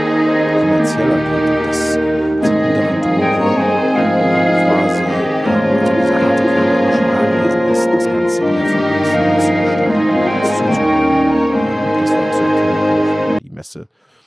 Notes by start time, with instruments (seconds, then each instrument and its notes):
Already playing: grand piano D#2 D#3 D#4, double bass section D#2, timpani D#3, viola section D#3 C4, french horn section D#3, bassoon D#3, violin section D#4 G#4, clarinet D#4, cello section D#4, oboe G#4, flute D#5
0.00 grand piano G#4
0.27 grand piano C5
0.54 grand piano G#4
0.79 grand piano D#2, viola section D#3 A#3, violin section D#4 G4, oboe G4
1.09 grand piano A#2
1.21 clarinet G4
1.34 grand piano D#4
1.61 clarinet D#4, grand piano G4
1.88 grand piano A#4
2.15 grand piano G4
2.42 double bass section G#1, grand piano G#2, french horn section D#3, bassoon D#3, viola section D#3 C4, clarinet C4, cello section C4, violin section D#4 G#4, oboe G#4, flute D#5
2.69 grand piano D#3
2.80 double bass section G#1, viola section D#3 C4, violin section D#4 G#4
2.95 grand piano D#4
3.01 french horn section F3, violin section G#4, flute F5
3.19 double bass section G#1, viola section D#3 C4, french horn section G3, cello section C4, violin section D#4 G#4 A#4, grand piano G#4, flute G5
3.38 french horn section A#3, violin section C#5, flute A#5
3.46 grand piano C5
3.57 double bass section G#1, viola section D#3 C4, french horn section G#3, violin section D#4 G#4, flute G#5
3.62 violin section C5
3.72 grand piano G#4
3.94 double bass section G#1, grand piano G#2, viola section D#3 C4, french horn section F3, violin section D#4 G#4, flute F5
4.21 grand piano D#3
4.33 double bass section G#1, viola section D#3 C4, violin section D#4 G#4
4.47 grand piano D#4
4.69 double bass section G#1, viola section D#3 C4, violin section D#4 G#4, cello section G#4, grand piano G#4
4.95 grand piano C5
5.06 double bass section G#1, french horn section D#3, viola section D#3 C4, violin section D#4 G4 G#4, cello section G4, flute D#5
5.20 grand piano G#4
5.44 double bass section G#1, grand piano G#2, french horn section C#3, viola section F3 A#3, bassoon F3, clarinet A#3, violin section A#3 F4 A#4, cello section F4, oboe A#4, flute C#5
5.73 grand piano G#3
5.82 double bass section G#1, viola section F3 A#3, violin section A#3 A#4
5.96 grand piano F4
6.18 double bass section G#1, viola section F3 A#3, violin section A#3 A#4, cello section G#4, grand piano A#4
6.44 grand piano F4
6.56 double bass section G#1, viola section F3 A#3, violin section A#3 A#4
6.69 grand piano A#4
6.92 double bass section G#1, grand piano G#2, viola section F3 A#3, violin section A#3 A#4
7.19 grand piano G#3
7.32 double bass section G#1, viola section F3 A#3, violin section A#3 A#4
7.44 grand piano F4
7.68 double bass section G#1, viola section F3 A#3, violin section A#3 A#4, grand piano A#4, cello section A#4
7.92 grand piano F4
8.03 double bass section G#1, viola section F3 A#3, violin section A#3 A#4, cello section F4
8.17 grand piano A#4
8.40 double bass section G1, grand piano G2, bassoon D#3, french horn section D#3, viola section D#3 A#3, clarinet D#4, violin section D#4 G4 A#4, cello section G4, oboe A#4, flute D#5
8.64 grand piano G3
8.89 grand piano D#4
9.13 french horn section F3, cello section D#4, violin section G#4, grand piano A#4, flute F5
9.38 grand piano D#4
9.63 grand piano A#4
9.87 double bass section G#1, grand piano G#2, timpani G#2, french horn section D#3, bassoon D#3, viola section D#3 C4, clarinet D#4, violin section D#4 G#4, cello section F4, oboe C5, flute D#5
10.08 french horn section F3, violin section G#4, flute F5
10.14 grand piano C4
10.27 french horn section G3, violin section A#4, flute G5
10.42 grand piano D#4 G#4
10.49 french horn section G#3, violin section C5, flute G#5
10.68 grand piano D#2, double bass section D#2, bassoon D#3, viola section D#3 C#4, french horn section G3, cello section D#4, violin section D#4 A#4, clarinet D#4, oboe C#5, flute G5
10.95 grand piano C#4
11.24 grand piano D#4 A#4
11.32 french horn section A#3, violin section C#5, flute A#5
11.52 double bass section G#1, grand piano G#2, bassoon D#3, viola section D#3 C4, french horn section G#3, cello section C4, violin section D#4 G#4 C5, clarinet D#4, oboe C5, flute G#5
11.83 grand piano D#3
12.11 grand piano D#4
12.39 grand piano G#4
12.69 grand piano C5
12.97 grand piano G#4
13.27 grand piano G#2